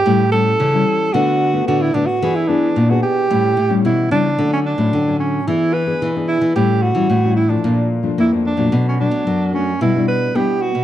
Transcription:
<<
  \new Staff \with { instrumentName = "Alto saxophone" } { \time 4/4 \key a \major \tempo 4 = 111 g'8 a'4. fis'4 fis'16 e'16 d'16 fis'16~ | fis'16 e'16 d'8. fis'16 g'4. e'8 d'8~ | \key d \major d'16 cis'16 d'4 cis'8 e'8 b'4 e'8 | g'8 fis'4 e'16 d'8. r8 e'8 d'8~ |
d'16 cis'16 d'4 cis'8 e'8 b'8 g'8 fis'8 | }
  \new Staff \with { instrumentName = "Nylon-string guitar" } { \time 4/4 \key a \major << { <g cis' e'>16 r16 <g cis' e'>8. <g cis' e'>8. <a b fis'>8. <a b fis'>8. <a b fis'>8 | <b d' gis'>8 <b d' gis'>8 r16 <b d' gis'>8. <g cis' e'>8 r16 <g cis' e'>8. <g cis' e'>16 r16 | \key d \major <fis a cis'>8. <fis a cis'>8 <fis a cis'>8. <b d' gis'>8. <b d' gis'>8 <b d' gis'>8. | <g cis' e'>8. <g cis' e'>8 <g cis' e'>8 <f a d'>4 <f a d'>8 <f a d'>8 <fis a d'>16~ |
<fis a d'>8 <fis a d'>4 <fis a d'>16 r16 <g d' e'>16 <g d' e'>8. <g d' e'>8. r16 | } \\ { a,4 e4 d4 a,4 | e4 b,4 a,4 e4 | d4 a,4 e4 b,4 | a,4 e4 bes,4 f,4 |
b,4 fis,4 b,4 b,4 | } >> }
  \new Staff \with { instrumentName = "Nylon-string guitar" } { \clef bass \time 4/4 \key a \major a,4 cis8 r8 d4 d8 d16 r16 | e4 bes,8 r8 a,8 a,8 b,8 cis8 | \key d \major d8. a,16 d4 e4 e8. e16 | a,8. e16 a,4 bes,4 bes8. bes,16 |
b,8. fis16 fis4 b,4 b8. b,16 | }
>>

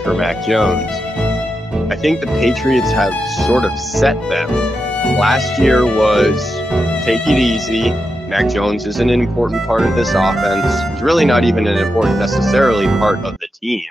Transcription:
<<
  \new Staff \with { instrumentName = "Violin" } { \time 4/4 \key e \mixolydian \tempo 4 = 108 cis''8 fis''4 e''8 e''8 r4 cis''8 | e''8 a''4 gis''8 gis''8 r4 b'8 | d''8 fis''4 e''8 e''8 d''4 e''8~ | e''2.~ e''8 r8 |
\key a \minor r1 | r1 | }
  \new Staff \with { instrumentName = "Bandoneon" } { \time 4/4 \key e \mixolydian r1 | r1 | r1 | r1 |
\key a \minor r4 e''8 c''8 d''16 e''16 f''4 r8 | r4 d''8 b'8 c''16 d''16 e''4 r8 | }
  \new Staff \with { instrumentName = "Nylon-string guitar" } { \time 4/4 \key e \mixolydian <e a cis' e'>8 r8 <e a cis' e'>8 r8 <e a cis' e'>8 r8 <e a cis' e'>8 r8 | <d a d' e'>8 r8 <d a d' e'>8 r8 <d a d' e'>8 r8 <d a d' e'>8 r8 | <b, d a b fis'>8 r8 <b, d a b fis'>8 r8 <b, d a b fis'>8 r8 <b, d a b fis'>8 r8 | <b, e gis b fis'>8 r8 <b, e gis b fis'>8 r8 <b, e gis b fis'>8 r8 <b, e gis b fis'>8 r8 |
\key a \minor <e g c' e'>8 r4 <c g c' d' g'>8 r4 <c g c' d' g'>8 r8 | <c f a c' f'>8 r4 <c e bes c' e'>8 r4 <c e bes c' e'>8 r8 | }
  \new Staff \with { instrumentName = "Double bass" } { \clef bass \time 4/4 \key e \mixolydian a,,8 r8 e,,8 r8 a,,8 r8 e,,8 r8 | d,8 r8 a,,8 r8 d,8 r8 a,,8 r8 | b,,8 r8 fis,,8 r8 b,,8 r8 fis,,8 r8 | e,8 r8 b,,8 r8 e,8 r8 b,,8 r8 |
\key a \minor a,,4. e,,8 g,,8 r8 d,8 dis,8 | f,4. c,8 c,8 r8 g,,8 bes,,8 | }
>>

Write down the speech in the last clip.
for Mac Jones. I think the Patriots have sort of set them. Last year was take it easy. Mac Jones isn't an important part of this offense. He's really not even an important necessarily part of the team.